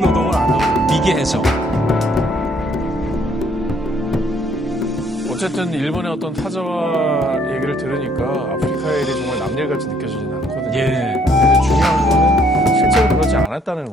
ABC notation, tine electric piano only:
X:1
M:4/4
L:1/16
Q:"Swing 16ths" 1/4=107
K:Clyd
V:1 name="Tine electric piano"
[F,CDEA]6 [F,CDEc]4 [F,CDEA]3 [F,CDEA]3 | [G,CDEA]16- | [G,CDEA]16 | [F,CDEA]16- |
[F,CDEA]16 | [G,CDEA]6 [G,CDEd]8- [G,CDEd]2 |]